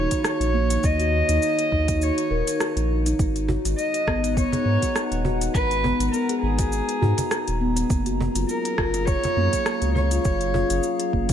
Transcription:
Already playing: ambient pad D#3 C#4 D#4 F#4 C#5 F5, steel tongue drum D#4, cello C#5
0.11 kick, closed hi-hat, shaker
0.24 cello C#5, cross-stick, shaker
0.40 sub bass A#1, closed hi-hat, shaker
0.54 steel tongue drum A#3
0.70 closed hi-hat, shaker
0.83 sub bass D#2, steel tongue drum A#3, cello D#5, kick, shaker
1.00 steel tongue drum F#4, closed hi-hat, shaker
1.29 sub bass D#2, steel tongue drum D#4, closed hi-hat, shaker
1.42 shaker
1.59 closed hi-hat, shaker
1.72 sub bass D#2, steel tongue drum D#4, kick
1.88 kick, closed hi-hat, shaker
2.02 cello C#5, shaker
2.18 closed hi-hat, shaker
2.31 sub bass D#1, steel tongue drum A#4
2.47 closed hi-hat, shaker
2.60 steel tongue drum F#4, cross-stick, shaker
2.76 sub bass A#1, steel tongue drum D#4, closed hi-hat, shaker
3.06 steel tongue drum D#4, closed hi-hat, shaker
3.18 sub bass G#1, ambient pad G#3, kick, shaker
3.36 ambient pad B4, closed hi-hat, shaker
3.48 steel tongue drum F#4, cajon bass, cajon slap
3.65 sub bass G#1, closed hi-hat, shaker
3.75 cello D#5, ambient pad A#5, shaker
3.94 closed hi-hat, shaker
4.07 sub bass G#1, steel tongue drum B3, kick, cross-stick
4.24 cajon slap, closed hi-hat, shaker
4.31 ambient pad F#5
4.37 steel tongue drum B3, cello C#5, kick, shaker
4.52 steel tongue drum G#4, cajon bass, cajon slap, closed hi-hat, shaker
4.65 sub bass G#2
4.83 steel tongue drum F#4, kick, closed hi-hat, shaker
4.96 cross-stick, shaker
5.11 sub bass D#1, closed hi-hat, shaker
5.25 steel tongue drum F#4, cajon bass
5.41 closed hi-hat, shaker
5.54 sub bass G#1, cello B4, kick, shaker
5.71 closed hi-hat, shaker
5.84 steel tongue drum B3, cajon bass, cajon slap
5.99 sub bass G#1, closed hi-hat, shaker
6.12 steel tongue drum B3, cello A#4, shaker
6.29 steel tongue drum G#4, closed hi-hat, shaker
6.41 sub bass G#1, cello G#4
6.59 steel tongue drum F#4, kick, cajon slap, closed hi-hat, shaker
6.72 shaker
6.89 closed hi-hat, shaker
7.01 sub bass G#2, steel tongue drum F#4, cajon bass
7.18 cajon bass, cajon slap, closed hi-hat, shaker
7.31 cross-stick, shaker
7.48 sub bass D#1, closed hi-hat, shaker
7.61 steel tongue drum B3
7.76 cajon slap, closed hi-hat, shaker
7.90 sub bass F#1, ambient pad F#3, steel tongue drum A#3, kick, shaker
8.03 steel tongue drum F#4, ambient pad G#4, closed hi-hat, shaker
8.17 ambient pad C#4, cajon bass, cajon slap
8.35 sub bass F#1, steel tongue drum F4, closed hi-hat, shaker
8.45 cello A#4, ambient pad F5, shaker
8.65 closed hi-hat, shaker
8.78 sub bass F#1, steel tongue drum F4, kick, cross-stick
8.94 cajon slap, closed hi-hat, shaker
9.06 cello C#5, kick, shaker
9.24 cajon bass, cajon slap, closed hi-hat, shaker
9.36 sub bass F#2, steel tongue drum A#3
9.53 kick, closed hi-hat, shaker
9.66 steel tongue drum A#3, cross-stick, shaker
9.81 sub bass C#2, steel tongue drum F#4, closed hi-hat, shaker
9.95 cello C#5, cajon bass
10.11 steel tongue drum F4, closed hi-hat, shaker
10.25 sub bass F#1, kick, shaker
10.41 closed hi-hat, shaker
10.54 steel tongue drum F4, cajon bass, cajon slap
10.70 sub bass F#1, closed hi-hat, shaker
10.83 shaker
11.00 closed hi-hat, shaker
11.13 sub bass F#1, steel tongue drum A#3, kick
11.29 closed hi-hat

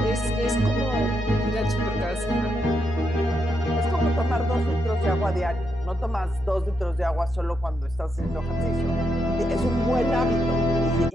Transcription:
Already playing: sub bass G#1, cello section G#2, synth texture G#4 A#4 D#5, violin section D#5
0.08 cello section G#2, viola section A#3, violin section G#4
0.25 double bass section G#1, cello section G#2 G#3, viola section A#3, violin section G#4
0.42 cello section G#2, viola section A#3, violin section G#4
0.59 double bass section G#1, cello section G#2, viola section A#3, violin section G#4
0.75 cello section G#2, viola section A#3, violin section G#4
0.92 double bass section G#1, cello section G#2, viola section A#3, violin section G#4
1.09 cello section G#2, viola section A#3, violin section G#4
1.26 double bass section G#1, cello section G#2, viola section A#3, violin section G#4
1.42 cello section G#2, viola section A#3, violin section G#4
1.60 double bass section G#1, cello section G#2, viola section A#3, violin section G#4
1.77 cello section G#2, viola section A#3, violin section G#4
1.94 double bass section G#1, cello section G#2, viola section A#3, violin section G#4
2.28 double bass section G#1, cello section G#2, viola section A#3, violin section G#4
2.45 cello section G#2, viola section A#3, violin section G#4
2.62 sub bass D#2, double bass section D#2, cello section D#3, viola section A#3, violin section G4 F5, synth texture G4 A#4 F5
2.79 cello section D#3, viola section A#3, violin section G4
2.96 double bass section D#2, cello section D#3 D#4, viola section A#3, violin section G4
3.13 cello section D#3, viola section A#3, violin section G4
3.30 double bass section D#2, cello section D#3, viola section A#3, violin section G4
3.47 cello section D#3, viola section A#3, violin section G4
3.63 double bass section D#2, cello section D#3, viola section A#3, violin section G4
3.80 cello section D#3, viola section A#3, violin section G4
3.97 double bass section D#2, cello section D#3, viola section A#3, violin section G4
4.14 cello section D#3, viola section A#3, violin section G4
4.31 double bass section D#2, cello section D#3, violin section G4
4.35 viola section A#3
4.49 cello section D#3, viola section A#3, violin section G4
4.66 double bass section D#2, cello section D#3, viola section A#3, violin section G4
5.01 double bass section D#2, cello section D#3, viola section A#3, violin section G4
5.20 cello section D#3, viola section A#3, violin section G4
5.40 sub bass B1
8.23 double bass section E1, sub bass E1, cello section E2, french horn section G3 E4, viola section G3, violin section E4 E5, synth texture G4 B4 E5
8.58 cello section E2
8.93 cello section E3
9.27 cello section E3
9.61 cello section E2
9.95 cello section E2
10.29 cello section E2
10.63 cello section E2
10.96 cello section E2

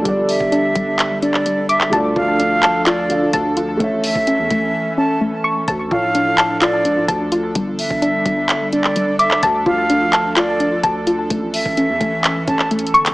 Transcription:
Already playing: analog synth pad D4 A4
0.02 808-style bass G1, grand piano G3 G4, analog synth pad G3, synth pluck G3, kick, closed hi-hat
0.06 grand piano A4 D5
0.29 flute E5, open hi-hat
0.40 808-style bass G1, kick
0.52 synth pluck D4, closed hi-hat
0.75 808-style bass G1, synth pluck G3, kick, closed hi-hat
0.99 clap, closed hi-hat
1.22 synth pluck D4, flute D5, closed hi-hat
1.34 clap
1.46 synth pluck G3, closed hi-hat
1.69 flute E5, synth pluck D6, closed hi-hat
1.81 clap
1.89 808-style bass D2, grand piano D3 A3, analog synth pad F3 D4 A4, synth pluck A5, kick, closed hi-hat
1.93 grand piano F4 D5
2.16 808-style bass D2, synth pluck F4, flute F5, kick
2.40 synth pluck D4, closed hi-hat
2.63 synth pluck A5, clap, closed hi-hat
2.86 synth pluck F4, flute D5, clap, closed hi-hat
3.08 grand piano D3 A3 F4 F5, synth pluck D4, closed hi-hat
3.33 808-style bass D2, synth pluck A5, kick, closed hi-hat
3.57 synth pluck F4, closed hi-hat
3.77 808-style bass A1, analog synth pad E3 C#4, grand piano A3 A4, synth pluck A3, kick, closed hi-hat
3.81 grand piano C#5 E5
4.04 flute E5, open hi-hat
4.15 808-style bass A1, kick
4.27 synth pluck C#4, closed hi-hat
4.39 808-style bass E2
4.51 808-style bass A1, synth pluck A3, kick, closed hi-hat
4.98 synth pluck C#4, flute A5
5.21 synth pluck A3
5.44 synth pluck C#6
5.68 808-style bass D2, analog synth pad F3 D4 A4, synth pluck A5, kick, closed hi-hat
5.91 808-style bass A2, synth pluck F4, flute F5, kick
6.15 synth pluck D4, closed hi-hat
6.38 synth pluck A5, clap, closed hi-hat
6.62 synth pluck F4, flute D5, clap, closed hi-hat
6.85 808-style bass C#2, synth pluck D4, closed hi-hat
6.97 808-style bass A2
7.08 808-style bass D2, synth pluck A5, kick, closed hi-hat
7.32 synth pluck F4, closed hi-hat
7.55 808-style bass G1, analog synth pad G3, synth pluck G3, kick, closed hi-hat
7.79 flute E5, open hi-hat
7.90 808-style bass G1, kick
8.02 synth pluck D4, closed hi-hat
8.26 808-style bass G1, synth pluck G3, kick, closed hi-hat
8.49 clap, closed hi-hat
8.73 synth pluck D4, flute D5, closed hi-hat
8.84 clap
8.96 synth pluck G3, closed hi-hat
9.19 flute E5, synth pluck D6, closed hi-hat
9.31 clap
9.43 808-style bass D2, analog synth pad F3, synth pluck A5, kick, closed hi-hat
9.66 808-style bass D2, synth pluck F4, flute F5, kick
9.90 synth pluck D4, closed hi-hat
10.13 synth pluck A5, clap, closed hi-hat
10.37 synth pluck F4, flute D5, clap, closed hi-hat
10.60 synth pluck D4, closed hi-hat
10.83 808-style bass D2, synth pluck A5, kick, closed hi-hat
11.07 synth pluck F4, closed hi-hat
11.30 808-style bass A1, analog synth pad E3 C#4, synth pluck A3, kick, closed hi-hat
11.54 flute E5, open hi-hat
11.65 808-style bass A1, kick
11.77 synth pluck C#4, closed hi-hat
11.89 808-style bass E2
12.01 808-style bass A1, synth pluck A3, kick, closed hi-hat
12.24 clap, closed hi-hat
12.47 808-style bass A1, synth pluck C#4, flute A5, kick, closed hi-hat
12.59 clap
12.71 synth pluck A3, closed hi-hat
12.79 closed hi-hat
12.87 closed hi-hat
12.94 808-style bass G1, synth pluck C#6, closed hi-hat
13.06 clap, closed hi-hat

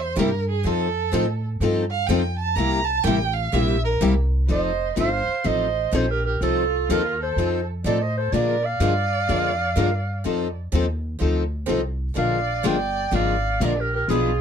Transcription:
Already playing: upright bass E2
0.00 violin C5
0.17 upright bass G2, steel-string acoustic guitar C3 G3 A#3 E4 G4, violin A#4
0.50 violin G#4
0.64 upright bass F2, steel-string acoustic guitar F3 C4 D#4 A4, violin A4
1.12 upright bass A2, steel-string acoustic guitar F3 C4 D#4 A4
1.60 upright bass G2, steel-string acoustic guitar F3 C4 D#4 A4
1.91 violin F5
2.07 upright bass F2, steel-string acoustic guitar F3 C4 D#4 A4, violin G5
2.39 violin A5
2.56 upright bass C2, steel-string acoustic guitar C3 G3 A#3 E4, violin A#5
2.60 steel-string acoustic guitar G4
2.85 violin A5
3.04 upright bass A1, steel-string acoustic guitar C3 G3 A#3 E4, violin G5
3.08 steel-string acoustic guitar G4
3.33 violin F5
3.53 upright bass A#1, steel-string acoustic guitar C3 G3 A#3 E4 G4, violin E5
3.84 violin A#4
4.01 upright bass C2, steel-string acoustic guitar C3 G3 A#3 E4 G4
4.48 upright bass F1, steel-string acoustic guitar F3 C4 D#4 A4, violin C5, clarinet D#5
4.95 upright bass G1, steel-string acoustic guitar F3 C4 D#4 A4, violin C5
5.00 clarinet F5
5.27 muted upright bass stroke
5.44 upright bass A1, steel-string acoustic guitar F3 C4 D#4 A4, violin C5, clarinet D#5
5.92 upright bass A#1, steel-string acoustic guitar F3 C4 D#4 A4, violin A4, clarinet C5
6.08 violin G4, clarinet A#4
6.26 violin G4, clarinet A#4
6.41 upright bass C2, steel-string acoustic guitar F3 C4 D#4 A4, violin F4, clarinet A4
6.89 upright bass D#2, steel-string acoustic guitar F3 C4 D#4 A4, violin F4, clarinet A#4
7.21 violin A4, clarinet C5
7.36 upright bass F2, steel-string acoustic guitar F3 C4 D#4 A4
7.84 upright bass A2, steel-string acoustic guitar F3 C4 D#4 A4, violin A4, clarinet D5
8.02 violin C5, clarinet D#5
8.17 violin A4, clarinet C5
8.32 upright bass A#2, steel-string acoustic guitar D3 F3 G#3 A#3 D4 F4 G#4 A#4, violin A#4, clarinet D5
8.64 violin D5, clarinet F5
8.80 upright bass G2, steel-string acoustic guitar D3 F3 G#3 A#3 D4 F4 G#4 A#4
9.29 upright bass F2, steel-string acoustic guitar D3 F3 G#3 A#3 D4 F4 G#4 A#4
9.76 upright bass G2, steel-string acoustic guitar D3 F3 G#3 A#3 D4 F4 G#4 A#4
10.25 upright bass F2, steel-string acoustic guitar F3 C4 D#4 A4
10.73 upright bass D#2, steel-string acoustic guitar F3 C4 D#4 A4
11.21 upright bass D2, steel-string acoustic guitar F3 C4 D#4 A4
11.68 upright bass C2, steel-string acoustic guitar F3 C4 D#4 A4
12.15 upright bass A#1, steel-string acoustic guitar D3 F3 G#3 A#3 D4 F4 G#4 A#4, violin D5, clarinet F5
12.64 upright bass G1, steel-string acoustic guitar D3 F3 G#3 A#3 D4 F4 G#4 A#4, violin D5, clarinet G5
13.12 upright bass G#1, steel-string acoustic guitar D3 F3 G#3 A#3 D4 F4 G#4 A#4, violin D5, clarinet F5
13.60 upright bass A#1, steel-string acoustic guitar D3 F3 G#3 A#3 D4 F4 G#4 A#4, violin A#4
13.65 clarinet D5
13.77 violin G4, clarinet A#4
13.93 violin G4, clarinet A#4
14.08 upright bass B1, steel-string acoustic guitar B2 F3 B3 D4 G#4 B4, violin F4, clarinet G#4

